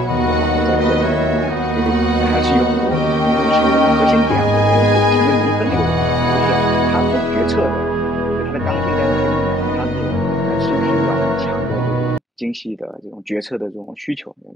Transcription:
Already playing: harp B2 F#3 D#4 F#4 B4, flute B5
0.07 cello section D#2, double bass section D#2, bassoon D#3, harp D#3, viola section F#3 B3, french horn section B3 F#4, violin section F#4 F#5, oboe F#4, clarinet D#5
0.56 viola section F#3 B3, harp D#4
0.79 violin section D#4 D#5, clarinet B4
1.02 violin section E4 E5, clarinet C#5
1.41 violin section G#5
1.48 cello section D#2, double bass section D#2, bassoon D#3, french horn section B3 F#4, oboe D#4, harp D#4, violin section F#4 F#5, clarinet D#5, flute B5
1.96 viola section F#3 B3
2.44 harp B4
2.90 cello section D#2, double bass section D#2, bassoon D#3, harp D#3, french horn section C#4 A#4, violin section G4 G5, oboe A#4, clarinet D#5, flute C#6
3.37 viola section A#3 C#4, harp C#4
3.84 harp D#4 A#4
4.29 double bass section G#1, cello section G#2, harp G#2, bassoon D#3, viola section G#3 B3, french horn section B3 G#4, violin section G#4 G#5, oboe G#4, clarinet D#5, flute B5
4.75 viola section G#3 B3, harp B3
5.22 harp D#4 G#4
5.69 double bass section E1, harp E2, cello section E2, bassoon E3, french horn section B3 G#4, violin section F#4 F#5, oboe G#4, clarinet D#5, flute B5
6.18 viola section G#3 B3, harp B3
6.64 harp E4
7.12 double bass section E1, cello section E2, bassoon E3, french horn section B3 G#4, violin section E4 E5, oboe G#4, harp G#4, clarinet B4, flute B5
7.60 viola section G#3 B3, harp B4
8.10 harp G#4
8.59 double bass section F#1, harp F#2, cello section F#2, bassoon D#3, viola section D#3 B3, french horn section B3 D#4, violin section C#4 C#5, oboe F#4, clarinet A#4, flute B5
9.10 harp B3
9.59 harp D#4 F#4, violin section D#4 D#5, clarinet B4
10.10 harp F#2, bassoon E3, viola section E3 A#3, french horn section A#3 E4, violin section C#4 C#5, oboe F#4, clarinet A#4, flute A#5
10.62 harp A#3
11.15 harp E4 F#4
11.68 double bass section B1, harp B2, cello section B2, timpani B2, bassoon D#3, viola section D#3 B3, violin section B3 B4, french horn section B3 D#4, oboe F#4, clarinet F#4, flute B5

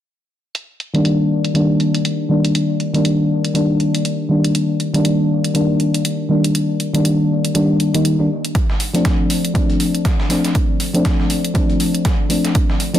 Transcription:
0.55 closed hi-hat
0.80 closed hi-hat
0.94 fm electric piano D#3 G3 A#3 D4, closed hi-hat
1.05 closed hi-hat
1.45 closed hi-hat
1.54 fm electric piano D#3 G3 A#3 D4, closed hi-hat
1.80 closed hi-hat
1.95 closed hi-hat
2.05 closed hi-hat
2.29 fm electric piano D#3 G3 A#3 D4
2.45 closed hi-hat
2.55 closed hi-hat
2.80 closed hi-hat
2.94 fm electric piano D#3 G3 A#3 D4, closed hi-hat
3.05 closed hi-hat
3.45 closed hi-hat
3.54 fm electric piano D#3 G3 A#3 D4, closed hi-hat
3.80 closed hi-hat
3.95 closed hi-hat
4.05 closed hi-hat
4.29 fm electric piano D#3 G3 A#3 D4
4.44 closed hi-hat
4.55 closed hi-hat
4.80 closed hi-hat
4.94 fm electric piano D#3 G3 A#3 D4, closed hi-hat
5.05 closed hi-hat
5.44 closed hi-hat
5.54 fm electric piano D#3 G3 A#3 D4, closed hi-hat
5.80 closed hi-hat
5.94 closed hi-hat
6.05 closed hi-hat
6.29 fm electric piano D#3 G3 A#3 D4
6.44 closed hi-hat
6.55 closed hi-hat
6.80 closed hi-hat
6.93 fm electric piano D#3 G3 A#3 D4, closed hi-hat
7.05 closed hi-hat
7.45 closed hi-hat
7.54 fm electric piano D#3 G3 A#3 D4, closed hi-hat
7.80 closed hi-hat
7.94 fm electric piano D#3 G3 A#3 D#4, closed hi-hat
8.05 closed hi-hat
8.19 fm electric piano D#3 G3 A#3 D4
8.45 closed hi-hat
8.55 kick, closed hi-hat
8.70 snare
8.80 closed hi-hat, open hi-hat
8.93 fm electric piano F3 A3 C4 D4, closed hi-hat
9.05 kick, snare, closed hi-hat
9.30 closed hi-hat, open hi-hat
9.45 closed hi-hat
9.54 fm electric piano F3 A3 C4 D4, kick, closed hi-hat
9.70 closed hi-hat
9.80 closed hi-hat, open hi-hat
9.95 closed hi-hat
10.05 kick, snare, closed hi-hat
10.20 snare
10.29 fm electric piano F3 A3 C4 D4, snare, closed hi-hat, open hi-hat
10.45 snare, closed hi-hat
10.55 kick, closed hi-hat
10.80 closed hi-hat, open hi-hat
10.93 fm electric piano F3 A3 C4 D4, closed hi-hat
11.05 kick, snare, closed hi-hat
11.20 snare
11.30 closed hi-hat, open hi-hat
11.45 closed hi-hat
11.54 fm electric piano F3 A3 C4 D4, kick, closed hi-hat
11.70 closed hi-hat
11.80 closed hi-hat, open hi-hat
11.95 closed hi-hat
12.05 kick, snare, closed hi-hat
12.29 fm electric piano F3 A3 C4 D4, closed hi-hat, open hi-hat
12.45 snare, closed hi-hat
12.55 kick, closed hi-hat
12.70 snare
12.80 closed hi-hat, open hi-hat
12.93 fm electric piano F3 A3 C4, closed hi-hat

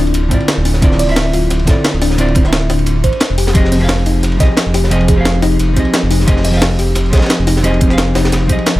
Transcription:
Already playing: detuned saw bass D1, hollow-body jazz guitar D3 C4 E4 F4 E5, synth arpeggio sound D4
0.07 ride
0.14 detuned saw bass D1, closed hi-hat, ride
0.28 detuned saw bass A1, hollow-body jazz guitar D3 C4 E4, synth arpeggio sound C4, kick, closed hi-hat, ride
0.33 hollow-body jazz guitar F4 D5
0.40 ride
0.48 snare, closed hi-hat, ride
0.57 detuned saw bass D1
0.65 synth arpeggio sound D4, open hi-hat, ride
0.74 snare
0.81 detuned saw bass D1, hollow-body jazz guitar D3 C4 E4 F4 D5, kick, closed hi-hat, ride
0.92 snare
0.99 synth arpeggio sound D5, closed hi-hat, open hi-hat
1.06 detuned saw bass D1, hollow-body jazz guitar D3 C4 E4, ride
1.10 hollow-body jazz guitar F4 E5
1.16 snare, closed hi-hat, ride
1.33 detuned saw bass D1, synth arpeggio sound F4, open hi-hat, ride
1.50 detuned saw bass D1, snare, closed hi-hat, ride
1.59 ride
1.65 detuned saw bass A1, hollow-body jazz guitar D3 C4 E4, synth arpeggio sound A4, kick, snare, closed hi-hat, ride
1.69 hollow-body jazz guitar F4 D5
1.84 snare, closed hi-hat, ride
1.94 detuned saw bass D1, ride
2.02 synth arpeggio sound D4, snare, open hi-hat, ride
2.10 snare
2.17 detuned saw bass D1, hollow-body jazz guitar D3 C4 E4 F4 D5, closed hi-hat, ride
2.28 ride
2.35 synth arpeggio sound C4, kick, closed hi-hat, ride
2.42 detuned saw bass D1, hollow-body jazz guitar D3 C4 E4, snare
2.46 hollow-body jazz guitar F4 E5
2.53 snare, closed hi-hat, ride
2.62 ride
2.70 detuned saw bass D1, synth arpeggio sound D4, snare, open hi-hat, ride
2.79 ride
2.86 detuned saw bass D1, closed hi-hat, ride
3.04 detuned saw bass A1, synth arpeggio sound C5, kick, closed hi-hat, ride
3.12 ride
3.20 snare, closed hi-hat, ride
3.30 detuned saw bass F1, ride
3.38 synth arpeggio sound G4, open hi-hat, ride
3.47 snare, ride
3.54 detuned saw bass F1, hollow-body jazz guitar F3 C4 G4 G#4 D#5, kick, closed hi-hat, ride
3.65 snare
3.72 synth arpeggio sound C4, closed hi-hat, open hi-hat
3.78 detuned saw bass F1, hollow-body jazz guitar F3 C4 G4, ride
3.83 hollow-body jazz guitar G#4 F5
3.88 snare, closed hi-hat, ride
4.06 detuned saw bass F1, synth arpeggio sound D#4, open hi-hat, ride
4.23 detuned saw bass F1, snare, closed hi-hat, ride
4.32 ride
4.37 detuned saw bass C2, hollow-body jazz guitar F3 C4 G4, synth arpeggio sound D#5, kick, snare, closed hi-hat, ride
4.42 hollow-body jazz guitar G#4 D#5
4.57 snare, closed hi-hat, ride
4.66 detuned saw bass F1, ride
4.74 synth arpeggio sound G4, snare, open hi-hat, ride
4.84 snare
4.90 detuned saw bass F1, hollow-body jazz guitar F3 C4 G4 G#4 D#5, closed hi-hat, ride
5.01 ride
5.08 synth arpeggio sound G#4, kick, closed hi-hat, ride
5.15 detuned saw bass F1, hollow-body jazz guitar F3 C4 G4
5.19 hollow-body jazz guitar G#4 F5
5.25 snare, closed hi-hat, ride
5.35 ride
5.42 detuned saw bass F1, synth arpeggio sound D#4, snare, open hi-hat, ride
5.51 ride
5.59 detuned saw bass F1, closed hi-hat, ride
5.74 detuned saw bass C2, hollow-body jazz guitar F3 C4 G4, synth arpeggio sound C4, kick, closed hi-hat, ride
5.78 hollow-body jazz guitar G#4 D#5
5.85 ride
5.93 snare, closed hi-hat, ride
6.03 detuned saw bass F1
6.11 synth arpeggio sound D#4, open hi-hat, ride
6.20 snare
6.26 detuned saw bass F1, hollow-body jazz guitar F3 C4 G4 G#4 D#5, kick, closed hi-hat, ride
6.37 snare
6.44 synth arpeggio sound D#5, closed hi-hat, open hi-hat
6.51 detuned saw bass F1, hollow-body jazz guitar F3 C4 G4, ride
6.55 hollow-body jazz guitar G#4 F5
6.62 snare, closed hi-hat, ride
6.79 detuned saw bass F1, synth arpeggio sound G4, open hi-hat, ride
6.95 detuned saw bass F1, snare, closed hi-hat, ride
7.06 ride
7.10 detuned saw bass C2, hollow-body jazz guitar F3 C4 G4, synth arpeggio sound G#4, kick, snare, closed hi-hat, ride
7.14 hollow-body jazz guitar G#4 D#5, snare, ride
7.22 snare, ride
7.26 snare, ride
7.30 snare, closed hi-hat, ride
7.39 detuned saw bass F1, ride
7.47 synth arpeggio sound D#4, snare, open hi-hat, ride
7.56 snare
7.63 detuned saw bass F1, hollow-body jazz guitar F3 C4 G4 G#4 D#5, closed hi-hat, ride
7.74 ride
7.81 synth arpeggio sound C4, kick, closed hi-hat, ride
7.87 detuned saw bass F1, hollow-body jazz guitar F3 C4 G4, snare
7.92 hollow-body jazz guitar G#4 F5
7.98 snare, closed hi-hat, ride
8.07 ride
8.15 detuned saw bass F1, synth arpeggio sound D#4, snare, open hi-hat, ride
8.25 snare, ride
8.32 detuned saw bass F1, snare, closed hi-hat, ride
8.46 detuned saw bass C2, hollow-body jazz guitar F3 C4 G4, synth arpeggio sound C4, kick, closed hi-hat, ride
8.51 hollow-body jazz guitar G#4 D#5
8.59 ride
8.66 snare, closed hi-hat, ride
8.76 detuned saw bass F1

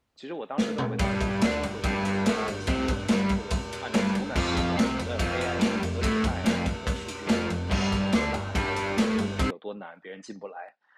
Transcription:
0.58 snare
0.78 mid tom
0.99 fingered electric bass G1, overdriven electric guitar G2 G3, kick, ride
1.21 kick, ride
1.41 fingered electric bass D2, overdriven electric guitar D3 D4, snare, ride
1.63 fingered electric bass G1, overdriven electric guitar G2, ride
1.84 fingered electric bass G1, overdriven electric guitar G2 G3, kick, ride
2.05 ride
2.25 fingered electric bass A1, overdriven electric guitar A2 A3, snare, ride
2.37 snare
2.47 fingered electric bass G1, overdriven electric guitar G2, ride
2.67 fingered electric bass C2, overdriven electric guitar C3 C4, kick, ride
2.88 fingered electric bass G1, overdriven electric guitar G2, kick, ride
3.08 fingered electric bass G1, overdriven electric guitar G2 G3, snare, ride
3.29 kick, ride
3.50 kick, ride
3.73 ride
3.93 fingered electric bass G1, overdriven electric guitar G2 G3, snare, ride
4.06 snare
4.14 fingered electric bass G1, overdriven electric guitar G2, ride
4.35 fingered electric bass F1, overdriven electric guitar F2 F3, kick, crash
4.57 kick, ride
4.76 fingered electric bass C2, overdriven electric guitar C3 C4, snare, ride
4.97 fingered electric bass F1, overdriven electric guitar F2, ride
5.18 fingered electric bass F1, overdriven electric guitar F2 F3, kick, ride
5.41 ride
5.59 fingered electric bass G1, overdriven electric guitar G2 G3, snare, ride
5.72 snare
5.81 fingered electric bass F1, overdriven electric guitar F2, ride
6.02 fingered electric bass A1, overdriven electric guitar A2 A3, kick, ride
6.23 fingered electric bass F1, overdriven electric guitar F2, kick, ride
6.44 fingered electric bass F1, overdriven electric guitar F2 F3, snare, ride
6.66 kick, ride
6.87 kick, ride
7.08 ride
7.27 fingered electric bass F1, overdriven electric guitar F2 F3, snare, ride
7.49 fingered electric bass F1, overdriven electric guitar F2, ride
7.70 fingered electric bass G1, overdriven electric guitar G2 G3, kick, crash
7.92 kick, ride
8.12 fingered electric bass D2, overdriven electric guitar D3 D4, snare, ride
8.33 fingered electric bass G1, overdriven electric guitar G2, ride
8.54 fingered electric bass G1, overdriven electric guitar G2 G3, kick, ride
8.76 ride
8.97 fingered electric bass A1, overdriven electric guitar A2 A3, snare, ride
9.09 snare
9.16 fingered electric bass G1, overdriven electric guitar G2, ride
9.39 fingered electric bass C2, overdriven electric guitar C3 C4, kick, ride

